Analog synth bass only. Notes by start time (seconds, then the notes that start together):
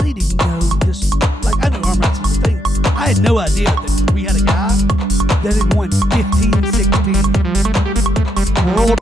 0.20 G1
0.30 F1
0.61 G1
0.71 G1
1.02 G1
1.12 G1
1.43 G1
1.53 G1
1.83 F1
1.94 G1
2.24 G1
2.34 G1
2.65 G1
2.75 G1
3.06 G2
3.16 G2
3.47 G1
3.57 F1
3.88 G1
3.98 G1
4.28 G1
4.39 G1
4.69 G1
4.79 G1
5.10 F1
5.20 G1
5.51 G1
5.61 G1
5.92 G2
6.02 G1
6.32 D2
6.43 G1
6.73 G1
6.83 F1
7.14 G1
7.24 G1
7.55 G1
7.65 G1
7.96 G1
8.06 G1
8.37 F1
8.47 G1
8.77 G1
8.88 G1